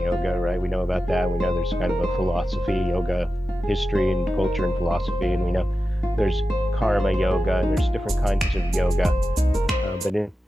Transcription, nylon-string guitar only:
0.00 0.10 C5 medium
0.12 0.74 F4 medium
0.93 1.06 F4 medium
1.08 1.38 G#4 medium
1.40 1.70 C5 medium
1.72 1.88 D#4 medium
1.89 2.03 A#4 medium
2.03 2.20 C5 medium
2.35 2.51 C5 medium
2.53 2.66 C5 medium
2.68 3.30 F4 medium
3.49 3.62 F4 medium
3.63 3.93 G#4 medium
3.95 4.25 C5 medium
4.27 4.43 D#4 medium
4.44 4.58 A#4 medium
4.59 4.75 C5 medium
4.91 5.06 C5 medium
5.08 5.21 C5 medium
5.22 5.85 F4 medium
6.03 6.16 F4 medium
6.18 6.48 G#4 medium
6.50 6.66 C5 medium
6.82 6.98 F4 medium
6.99 7.12 C5 medium
7.14 7.24 C5 medium
7.31 7.44 G#4 medium
7.45 7.62 G#4 medium
7.63 7.76 D#4 medium
7.77 8.40 F4 loud
8.59 8.72 F4 medium
8.73 9.04 G#4 medium
9.05 9.36 C5 loud
9.37 9.54 D#4 loud
9.54 9.68 A#4 medium
9.69 9.86 C5 loud
10.01 10.10 C5 medium

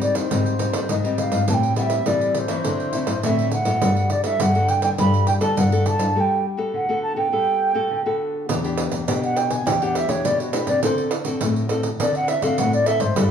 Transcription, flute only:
0.02 0.17 D5 medium
0.15 0.91 C5 medium
0.90 1.20 D#5 medium
1.19 1.48 F5 medium
1.49 1.54 A5 medium
1.53 1.75 G5 medium
1.77 1.83 F#5 medium
1.82 2.08 E5 medium
2.07 2.35 D5 medium
2.35 3.25 C5 medium
2.35 2.40 D5 medium
3.24 3.52 E5 medium
3.52 4.12 F#5 medium
4.11 4.24 D5 medium
4.24 4.43 E5 medium
4.41 4.71 F#5 medium
4.69 4.83 G5 medium
4.83 4.89 G5 loud
4.99 5.26 B5 loud
5.27 5.33 G5 medium
5.41 5.56 A5 loud
5.58 5.88 F#5 medium
5.86 6.16 A5 medium
6.16 6.21 A5 medium
6.20 6.45 G5 medium
6.74 7.01 F#5 medium
7.02 7.16 A5 medium
7.16 8.15 G5 medium
9.23 9.38 F#5 medium
9.37 9.52 G5 medium
9.51 9.69 G#5 medium
9.67 9.84 G5 medium
9.82 9.97 F#5 medium
9.95 10.10 E5 medium
10.09 10.26 C#5 medium
10.25 10.41 D5 medium
10.40 10.54 F#4 medium
10.53 10.69 B4 medium
10.68 10.82 D5 medium
10.84 11.01 C5 medium
12.00 12.17 D5 medium
12.16 12.30 F#5 loud
12.28 12.44 E5 medium
12.42 12.60 F5 medium
12.58 12.75 F#5 medium
12.74 12.88 D5 medium
12.86 13.02 E5 loud
13.01 13.18 C5 medium
13.16 13.30 B4 medium

